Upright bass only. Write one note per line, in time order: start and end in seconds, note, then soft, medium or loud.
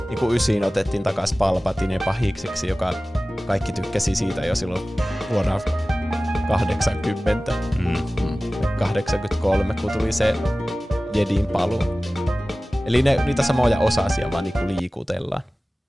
0.00 0.36 D#2 medium
0.40 1.28 G2 medium
1.32 2.19 G#1 medium
2.23 3.11 D#2 medium
3.15 4.03 A#1 medium
4.07 4.94 A#1 medium
4.98 5.19 G#1 medium
5.66 5.87 D#2 medium
5.89 6.77 D#2 medium
6.81 7.02 D#2 medium
7.48 7.69 A#1 medium
7.72 8.59 A#1 loud
8.63 8.84 G#1 medium
9.31 9.52 D#2 medium
9.54 10.41 D#2 loud
10.46 10.66 A#1 medium
11.14 11.34 F2 medium
11.36 12.23 F2 loud
12.27 12.48 G#1 medium
12.96 13.16 D#2 medium
13.18 14.05 D#2 loud
14.10 14.30 G1 medium